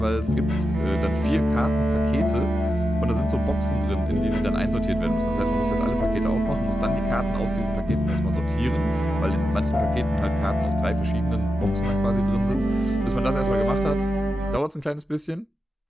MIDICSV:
0, 0, Header, 1, 5, 480
1, 0, Start_track
1, 0, Key_signature, -1, "minor"
1, 0, Tempo, 960000
1, 132, Time_signature, 4, 2, 24, 8
1, 2529, Tempo, 936037
1, 5889, Tempo, 921659
1, 7431, End_track
2, 0, Start_track
2, 0, Title_t, "Ambient pad"
2, 0, Program_c, 0, 92
2, 0, Note_on_c, 0, 57, 44
2, 0, Note_on_c, 0, 65, 49
2, 0, Note_on_c, 0, 74, 51
2, 110, Note_off_c, 0, 65, 0
2, 111, Note_off_c, 0, 57, 0
2, 131, Note_off_c, 0, 74, 0
2, 134, Note_on_c, 0, 57, 60
2, 134, Note_on_c, 0, 62, 73
2, 135, Note_on_c, 0, 76, 63
2, 2035, Note_off_c, 0, 57, 0
2, 2035, Note_off_c, 0, 62, 0
2, 2035, Note_off_c, 0, 76, 0
2, 2054, Note_on_c, 0, 57, 67
2, 2054, Note_on_c, 0, 76, 63
2, 2055, Note_on_c, 0, 64, 64
2, 3957, Note_off_c, 0, 57, 0
2, 3957, Note_off_c, 0, 76, 0
2, 3978, Note_off_c, 0, 64, 0
2, 3978, Note_on_c, 0, 57, 65
2, 3978, Note_on_c, 0, 62, 60
2, 3980, Note_on_c, 0, 74, 62
2, 5869, Note_off_c, 0, 57, 0
2, 5870, Note_off_c, 0, 74, 0
2, 5881, Note_on_c, 0, 67, 60
2, 5881, Note_on_c, 0, 74, 62
2, 5882, Note_on_c, 0, 60, 64
2, 5890, Note_off_c, 0, 62, 0
2, 7431, Note_off_c, 0, 60, 0
2, 7431, Note_off_c, 0, 67, 0
2, 7431, Note_off_c, 0, 74, 0
2, 7431, End_track
3, 0, Start_track
3, 0, Title_t, "Felt piano"
3, 0, Program_c, 1, 0
3, 0, Control_c, 1, 64, 127
3, 0, Note_on_c, 1, 38, 27
3, 0, Note_on_c, 1, 45, 26
3, 0, Note_on_c, 1, 57, 31
3, 0, Note_on_c, 1, 65, 29
3, 0, Note_on_c, 1, 74, 28
3, 18, Note_off_c, 1, 45, 0
3, 18, Note_on_c, 1, 45, 25
3, 84, Note_off_c, 1, 57, 0
3, 109, Note_off_c, 1, 38, 0
3, 136, Note_off_c, 1, 45, 0
3, 139, Note_on_c, 1, 38, 59
3, 141, Control_c, 1, 64, 0
3, 142, Note_off_c, 1, 74, 0
3, 144, Note_off_c, 1, 65, 0
3, 233, Control_c, 1, 64, 127
3, 617, Note_on_c, 1, 57, 44
3, 1099, Note_on_c, 1, 65, 45
3, 1102, Note_on_c, 1, 76, 50
3, 1383, Note_off_c, 1, 57, 0
3, 2037, Note_off_c, 1, 38, 0
3, 2037, Note_off_c, 1, 65, 0
3, 2038, Note_off_c, 1, 76, 0
3, 2059, Note_on_c, 1, 40, 53
3, 2062, Control_c, 1, 64, 0
3, 2145, Control_c, 1, 64, 127
3, 2531, Note_on_c, 1, 57, 45
3, 3013, Note_on_c, 1, 64, 38
3, 3013, Note_on_c, 1, 76, 46
3, 3301, Note_off_c, 1, 57, 0
3, 3957, Note_off_c, 1, 76, 0
3, 3958, Note_off_c, 1, 64, 0
3, 3959, Note_off_c, 1, 40, 0
3, 3980, Note_on_c, 1, 38, 53
3, 3986, Control_c, 1, 64, 0
3, 4063, Control_c, 1, 64, 127
3, 4457, Note_on_c, 1, 57, 42
3, 4928, Note_on_c, 1, 77, 49
3, 4931, Note_on_c, 1, 76, 49
3, 5218, Note_off_c, 1, 57, 0
3, 5867, Note_off_c, 1, 77, 0
3, 5869, Note_off_c, 1, 76, 0
3, 5870, Note_off_c, 1, 38, 0
3, 5891, Note_on_c, 1, 43, 62
3, 5899, Control_c, 1, 64, 0
3, 5990, Control_c, 1, 64, 127
3, 6372, Note_on_c, 1, 60, 46
3, 6857, Note_on_c, 1, 67, 45
3, 6858, Note_on_c, 1, 74, 49
3, 7138, Note_off_c, 1, 60, 0
3, 7431, Note_off_c, 1, 43, 0
3, 7431, Note_off_c, 1, 67, 0
3, 7431, Note_off_c, 1, 74, 0
3, 7431, End_track
4, 0, Start_track
4, 0, Title_t, "Cello"
4, 0, Program_c, 2, 42
4, 138, Note_on_c, 2, 53, 58
4, 373, Note_on_c, 2, 52, 68
4, 381, Note_off_c, 2, 53, 0
4, 613, Note_on_c, 2, 50, 59
4, 620, Note_off_c, 2, 52, 0
4, 1094, Note_on_c, 2, 55, 66
4, 1102, Note_off_c, 2, 50, 0
4, 1341, Note_on_c, 2, 53, 58
4, 1349, Note_off_c, 2, 55, 0
4, 1579, Note_on_c, 2, 55, 59
4, 1586, Note_off_c, 2, 53, 0
4, 2048, Note_off_c, 2, 55, 0
4, 2051, Note_on_c, 2, 57, 53
4, 2529, Note_on_c, 2, 59, 57
4, 2536, Note_off_c, 2, 57, 0
4, 3012, Note_on_c, 2, 57, 61
4, 3020, Note_off_c, 2, 59, 0
4, 3244, Note_on_c, 2, 55, 59
4, 3252, Note_off_c, 2, 57, 0
4, 3962, Note_off_c, 2, 55, 0
4, 3965, Note_on_c, 2, 53, 61
4, 4210, Note_on_c, 2, 52, 73
4, 4218, Note_off_c, 2, 53, 0
4, 4920, Note_off_c, 2, 52, 0
4, 4923, Note_on_c, 2, 52, 61
4, 5405, Note_on_c, 2, 53, 57
4, 5412, Note_off_c, 2, 52, 0
4, 5887, Note_off_c, 2, 53, 0
4, 5893, Note_on_c, 2, 55, 61
4, 6374, Note_on_c, 2, 57, 64
4, 6382, Note_off_c, 2, 55, 0
4, 6616, Note_on_c, 2, 55, 73
4, 6624, Note_off_c, 2, 57, 0
4, 7326, Note_off_c, 2, 55, 0
4, 7329, Note_on_c, 2, 55, 53
4, 7431, Note_off_c, 2, 55, 0
4, 7431, End_track
5, 0, Start_track
5, 0, Title_t, "Sub bass"
5, 0, Program_c, 3, 38
5, 0, Note_on_c, 3, 38, 55
5, 111, Note_off_c, 3, 38, 0
5, 136, Note_on_c, 3, 38, 81
5, 2057, Note_on_c, 3, 28, 70
5, 2064, Note_off_c, 3, 38, 0
5, 3978, Note_on_c, 3, 38, 64
5, 3985, Note_off_c, 3, 28, 0
5, 5891, Note_on_c, 3, 31, 67
5, 5898, Note_off_c, 3, 38, 0
5, 7431, Note_off_c, 3, 31, 0
5, 7431, End_track
0, 0, End_of_file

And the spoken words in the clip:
weil es gibt äh, dann vier Kartenpakete, und da sind so Boxen drin, in die die dann einsortiert werden müssen. Das heißt, man muss erst alle Pakete aufmachen, muss dann die Karten aus diesen Paketen erstmal sortieren, weil in manchen Paketen halt Karten aus drei verschiedenen Boxen dann quasi drin sind. Bis man das erstmal gemacht hat, dauert es ein kleines bisschen.